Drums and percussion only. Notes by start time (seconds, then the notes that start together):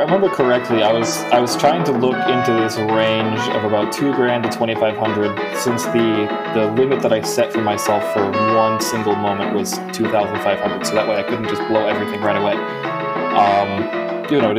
0.08 high bongo, high conga, high timbale, low timbale, maracas
0.23 high bongo, high conga, maracas
0.39 high bongo, high conga, high timbale, maracas
0.55 high bongo, high conga, high timbale, maracas
0.70 high bongo, low bongo, high conga, low timbale, maracas
0.85 high bongo, high conga, high timbale, maracas
1.01 high bongo, high conga, high timbale, maracas
1.17 high conga, high timbale, maracas
1.32 high bongo, high conga, high timbale, maracas
1.48 high bongo, high conga, high timbale, maracas
1.64 high bongo, high conga, low timbale, maracas
1.80 high bongo, high conga, low timbale, maracas
1.95 high bongo, low bongo, high conga, maracas
2.11 high conga, low timbale, maracas
2.26 high bongo, high conga, maracas
2.42 high conga, high timbale, maracas
2.58 high bongo, high conga, high timbale, low timbale, maracas
2.74 high bongo, high conga, maracas
2.89 high bongo, high conga, high timbale, maracas
3.04 high bongo, high conga, high timbale, maracas
3.20 high bongo, low bongo, high conga, low timbale, maracas
3.35 high bongo, high conga, high timbale, maracas
3.50 high bongo, high conga, high timbale, maracas
3.67 high conga, maracas
3.82 high bongo, high conga, high timbale, low timbale, maracas
3.97 high bongo, high conga, high timbale, maracas
4.13 high bongo, high conga, maracas
4.28 high bongo, high conga, high timbale, maracas
4.43 high bongo, low bongo, high conga, high timbale, low timbale, maracas
4.59 high conga, maracas
4.75 high bongo, maracas
4.89 high conga, high timbale, maracas
5.05 high bongo, high conga, high timbale, low timbale, maracas
5.21 high bongo, high conga, maracas
5.37 high bongo, high conga, high timbale, maracas
5.52 high bongo, high conga, high timbale, maracas
5.67 high bongo, low bongo, high conga, low timbale, maracas
5.83 high bongo, high conga, high timbale, maracas
5.99 high bongo, high timbale, maracas
6.14 high bongo, high conga, maracas
6.29 high bongo, high conga, high timbale, low timbale, maracas
6.45 low bongo, high conga, high timbale, maracas
6.61 low bongo, high conga, maracas
6.76 low bongo, high conga, high timbale, maracas
6.92 high conga, high timbale, low timbale, maracas
7.07 low bongo, high conga, maracas
7.23 high bongo, high conga, long guiro, maracas
7.39 high conga, high timbale, maracas
7.54 high bongo, high conga, high timbale, low timbale, short guiro, maracas
7.70 high bongo, high conga, short guiro, maracas
7.86 high bongo, high conga, high timbale, long guiro, maracas
8.01 high bongo, high conga, high timbale, maracas
8.17 high bongo, low bongo, high conga, low timbale, short guiro, maracas
8.32 high bongo, high conga, high timbale, short guiro, maracas
8.48 high bongo, high timbale, maracas
8.63 high conga, maracas
8.79 high bongo, high conga, high timbale, low timbale, short guiro, maracas
8.95 high bongo, high conga, high timbale, short guiro, maracas
9.10 high bongo, high conga, long guiro, maracas
9.26 high bongo, high conga, high timbale, maracas
9.42 high bongo, low bongo, high conga, high timbale, low timbale, short guiro, maracas
9.57 high conga, short guiro, maracas
9.72 high bongo, high conga, long guiro, maracas
9.88 high conga, high timbale, maracas
10.03 high bongo, high conga, high timbale, low timbale, short guiro, maracas
10.19 high bongo, high conga, short guiro, maracas
10.35 high bongo, high conga, high timbale, long guiro, maracas
10.50 high bongo, high conga, high timbale, maracas
10.65 high bongo, low bongo, high conga, low timbale, short guiro, maracas
10.80 high bongo, high conga, high timbale, short guiro, maracas
10.96 high bongo, high timbale, maracas
11.13 high conga, maracas
11.28 high bongo, high conga, high timbale, low timbale, short guiro, maracas
11.44 high bongo, high conga, high timbale, short guiro, maracas
11.60 high bongo, high conga, maracas
11.75 high bongo, high conga, high timbale, maracas
11.90 high bongo, low bongo, high conga, high timbale, low timbale, short guiro, maracas
12.06 high conga, short guiro, maracas
12.22 high bongo, high conga, long guiro, maracas
12.37 high conga, high timbale, maracas
12.52 high bongo, high conga, high timbale, low timbale, short guiro, maracas
12.68 high bongo, high conga, short guiro, maracas
12.83 high bongo, high conga, high timbale, long guiro, maracas
13.00 high bongo, high conga, high timbale, maracas
13.15 high bongo, low bongo, high conga, low timbale, short guiro, maracas
13.30 high bongo, high conga, high timbale, short guiro, maracas
13.46 high bongo, high timbale, long guiro, maracas
13.62 high conga, maracas
13.77 high bongo, high conga, high timbale, low timbale, short guiro, maracas
13.93 high bongo, high conga, high timbale, short guiro, maracas
14.08 high bongo, high conga, long guiro, maracas
14.24 high bongo, high conga, high timbale, maracas
14.39 high bongo, low bongo, high conga, high timbale, low timbale, short guiro, maracas